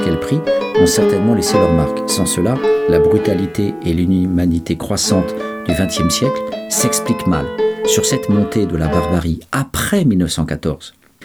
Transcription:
0.00 0.94 B2 medium
0.00 0.96 G#3 medium
0.00 0.98 D4 soft
0.00 0.45 B4 medium
0.47 0.61 C#5 loud
0.61 0.74 B4 medium
0.74 1.01 A4 medium
0.95 1.45 B2 medium
0.95 1.48 G#3 medium
0.99 1.51 D4 medium
0.99 1.52 G#4 medium
1.46 2.56 C3 medium
1.46 2.55 A3 medium
1.51 2.59 E4 medium
1.51 2.06 C5 loud
2.09 2.62 B4 loud
2.55 3.17 D3 medium
2.55 3.18 B3 medium
2.61 3.20 F4 medium
2.61 3.21 A4 medium
3.17 5.03 E3 medium
3.17 5.04 B3 soft
3.22 5.06 E4 soft
3.22 4.76 G#4 medium
5.03 6.71 A2 medium
5.03 6.73 A3 soft
5.08 6.74 E4 soft
5.08 5.38 C5 medium
5.40 5.67 D5 medium
5.69 5.96 E5 medium
5.97 6.23 D5 medium
6.24 6.50 C5 medium
6.52 6.78 E5 medium
6.72 8.30 F3 medium
6.72 8.30 A3 soft
6.78 8.33 F4 soft
6.78 7.05 D5 medium
7.06 7.31 C5 medium
7.33 7.58 B4 medium
7.58 7.84 A4 medium
7.84 8.10 B4 medium
8.10 8.36 C5 medium
8.30 8.86 D3 medium
8.30 8.88 A#3 soft
8.36 8.89 F4 soft
8.85 9.15 D#3 medium
8.85 9.15 A3 soft
8.90 9.15 F#4 soft
8.90 9.15 C5 medium

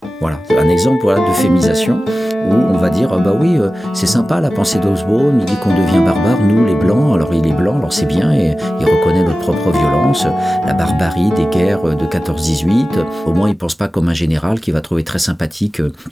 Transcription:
0.02 0.66 D2 medium
0.02 0.50 D4 soft
0.50 1.16 A4 loud
0.71 1.34 D3 medium
1.16 1.37 A3 soft
1.16 1.39 F4 medium
1.37 2.02 A2 medium
1.37 1.61 C4 medium
1.63 1.85 A3 medium
1.86 2.06 C4 medium
2.06 2.69 D3 medium
2.06 4.49 A3 medium
2.51 2.74 F#3 soft
2.74 3.37 D2 medium
2.74 3.17 F#3 soft
3.18 3.83 F#3 soft
3.41 4.04 D3 medium
3.84 4.72 F#3 soft
4.07 4.71 A2 medium
4.50 5.18 A3 soft
4.72 5.38 D3 medium
4.72 5.87 F#3 soft
5.18 5.47 A3 soft
5.42 6.06 D2 medium
5.47 6.36 B3 medium
5.70 5.91 D4 medium
5.87 7.47 F#3 soft
5.93 6.14 E4 medium
6.10 6.74 D3 medium
6.15 8.17 D4 medium
6.57 7.96 A3 soft
6.81 7.43 A2 medium
7.50 8.12 D3 medium
7.50 8.60 F#3 soft
7.96 9.28 A3 soft
8.16 8.79 D2 medium
8.62 10.87 F#3 soft
8.83 9.46 D3 medium
8.83 9.31 A4 medium
9.29 10.87 A3 soft
9.29 9.52 F4 medium
9.52 10.14 A2 medium
9.52 9.73 D4 medium
9.74 10.19 F4 medium
10.19 10.62 F#2 medium
10.19 12.89 F#4 medium
10.62 10.86 G2 medium
10.87 11.49 A2 medium
10.87 11.98 C#4 soft
11.31 12.89 A3 soft
11.55 12.17 E3 medium
11.99 12.66 C#4 soft
12.22 12.84 E2 medium
12.68 13.34 C#4 soft
12.90 13.52 E3 medium
12.90 13.52 A3 soft
13.35 13.52 C#4 soft

